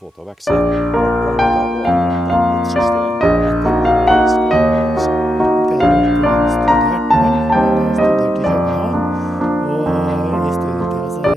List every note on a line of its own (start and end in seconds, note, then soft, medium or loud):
0.47 0.94 A#1 soft
0.47 0.94 D5 medium
0.94 1.38 A#3 soft
0.94 1.38 F4 soft
0.94 1.41 A#4 medium
1.39 1.83 A#3 soft
1.39 1.83 F4 soft
1.39 1.85 G5 medium
1.85 2.30 F2 medium
1.85 2.28 F5 medium
2.30 2.74 A#3 soft
2.30 2.74 F4 soft
2.30 2.77 F5 medium
2.76 3.18 A#3 soft
2.76 3.18 F4 soft
2.76 3.21 D5 medium
3.21 3.64 A#1 medium
3.21 3.86 D#5 medium
3.65 4.05 A#3 soft
3.65 4.05 D#4 soft
3.65 4.06 F#4 soft
3.85 4.08 F5 medium
4.08 4.49 A#3 soft
4.08 4.49 D#4 soft
4.08 4.50 F#4 soft
4.08 4.52 F#5 medium
4.51 4.94 D#2 medium
4.51 5.60 D#5 medium
4.96 5.36 A#3 soft
4.96 5.36 D#4 soft
4.96 5.36 F#4 soft
5.40 5.79 A#3 soft
5.40 5.79 D#4 soft
5.40 5.79 F#4 soft
5.80 6.24 A#1 medium
5.80 6.24 F5 medium
6.23 6.66 A#3 soft
6.23 6.66 D4 soft
6.23 6.66 F4 soft
6.23 6.69 D5 medium
6.68 7.09 A#3 soft
6.68 7.09 D4 soft
6.68 7.09 F4 soft
6.68 7.12 A#5 medium
7.10 7.54 D#2 medium
7.10 7.48 A5 medium
7.50 7.99 G5 medium
7.50 7.56 A5 soft
7.54 7.96 G3 soft
7.54 7.96 C4 soft
7.54 7.96 D#4 soft
7.98 8.42 G3 soft
7.98 8.42 C4 soft
7.98 8.42 D#4 soft
7.98 8.45 D#5 medium
8.44 8.90 F2 soft
8.44 11.02 D5 medium
8.92 9.35 F3 soft
8.92 9.36 A#3 soft
8.92 9.36 D4 soft
9.40 9.81 F3 soft
9.40 9.82 A#3 soft
9.40 9.82 D4 soft
9.86 10.30 F2 soft
10.32 10.76 F3 soft
10.32 10.76 A3 soft
10.32 10.76 F4 soft
10.80 11.22 F3 soft
10.80 11.22 A3 soft
10.80 11.23 F4 soft
11.24 11.34 A#1 soft
11.24 11.34 D5 medium